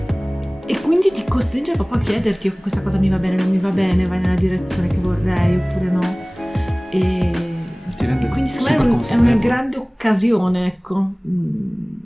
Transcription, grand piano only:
0.09 0.57 E3 medium
0.09 0.57 G#3 medium
0.09 0.57 C#4 medium
0.09 0.57 E4 loud
0.62 0.92 E3 medium
0.62 0.92 G#3 medium
0.62 0.92 C#4 medium
0.62 0.92 E4 loud
1.08 2.63 E3 medium
1.08 2.63 G#3 medium
1.08 2.63 C#4 medium
1.08 2.63 E4 loud
2.72 3.21 C#3 medium
2.72 3.21 F#3 medium
2.72 3.21 A#3 medium
2.72 3.21 C#4 medium
2.72 3.21 D#4 medium
3.26 3.56 C#3 loud
3.26 3.56 F#3 medium
3.26 3.56 A#3 medium
3.26 3.56 C#4 medium
3.26 3.56 D#4 loud
3.72 4.34 C#3 medium
3.72 4.34 F#3 medium
3.72 4.34 A#3 medium
3.72 4.34 C#4 medium
3.72 4.34 D#4 loud
4.57 5.00 C#3 medium
4.57 5.00 F#3 medium
4.57 5.00 A#3 medium
4.57 5.01 C#4 medium
4.57 5.01 D#4 loud
5.02 5.34 C#3 medium
5.02 5.34 F#3 medium
5.02 5.34 A#3 medium
5.02 5.34 C#4 medium
5.02 5.34 D#4 medium
5.36 5.84 E3 medium
5.36 5.85 G#3 medium
5.36 5.85 C#4 medium
5.36 5.85 E4 loud
5.90 6.19 E3 loud
5.90 6.19 G#3 medium
5.90 6.19 C#4 medium
5.90 6.20 E4 loud
6.36 7.90 E3 medium
6.36 7.90 G#3 medium
6.36 7.90 C#4 medium
6.36 7.90 E4 loud
8.00 8.48 C#3 medium
8.00 8.48 F#3 medium
8.00 8.48 A#3 medium
8.00 8.48 C#4 medium
8.00 8.48 D#4 loud
8.53 8.83 C#3 loud
8.53 8.83 F#3 medium
8.53 8.83 A#3 medium
8.53 8.83 C#4 medium
8.53 8.83 D#4 loud
8.99 9.52 C#3 medium
8.99 9.52 F#3 medium
8.99 9.52 A#3 medium
8.99 9.52 C#4 medium
8.99 9.52 D#4 loud

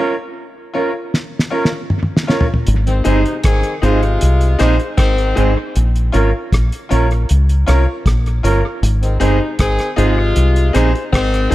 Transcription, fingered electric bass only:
2.68 3.01 G#1 loud
3.06 3.23 G1 medium
3.45 3.62 G#1 medium
3.83 4.16 G#1 medium
4.22 4.55 C2 medium
4.60 4.77 A#1 medium
4.99 5.32 G#1 medium
5.38 5.54 G#1 medium
5.76 6.09 A#1 loud
6.15 6.31 G#1 loud
6.53 6.70 A#1 medium
6.92 7.25 A#1 loud
7.31 7.64 C#2 medium
7.68 7.85 C2 medium
8.06 8.40 A#1 loud
8.44 8.61 G1 loud
8.83 9.16 G#1 loud
9.21 9.38 G1 medium
9.60 9.77 G#1 medium
9.98 10.32 G#1 medium
10.36 10.70 C2 medium
10.75 10.92 A#1 medium
11.13 11.47 G#1 medium

